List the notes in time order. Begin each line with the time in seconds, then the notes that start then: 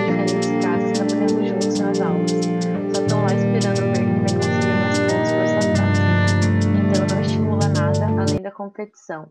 Already playing: A#2 F3 G3 D4 G4 A4
0.08 F3 A#3
0.28 shaker
0.42 shaker
0.61 shaker
0.75 G3
0.94 A3 D4, shaker
1.09 shaker
1.28 A#3, shaker
1.35 A3
1.41 G3
1.61 G3, shaker
1.75 F3 G3, shaker
1.94 shaker
2.08 F3
2.28 shaker
2.42 shaker
2.61 shaker
2.75 G3
2.94 D4, shaker
3.06 G2 A#2 D#3 G3 A#3 F4 G4, shaker
3.10 D5
3.27 A#3, shaker
3.60 G3, shaker
3.74 G3, shaker
3.95 shaker
4.07 F3
4.28 shaker
4.41 D4, shaker
4.61 shaker
4.75 G3
4.94 D4, shaker
5.08 D#4, shaker
5.27 A#3, shaker
5.61 G3, shaker
5.73 G2 C3 D3 F3 G3 A3 D4, shaker
5.95 shaker
6.08 F3
6.28 shaker
6.41 A3, shaker
6.61 shaker
6.74 G3
6.94 D4, shaker
7.09 shaker
7.27 A3, shaker
7.61 D3, shaker
7.75 D4, shaker
7.94 shaker
8.08 A3
8.28 D3, shaker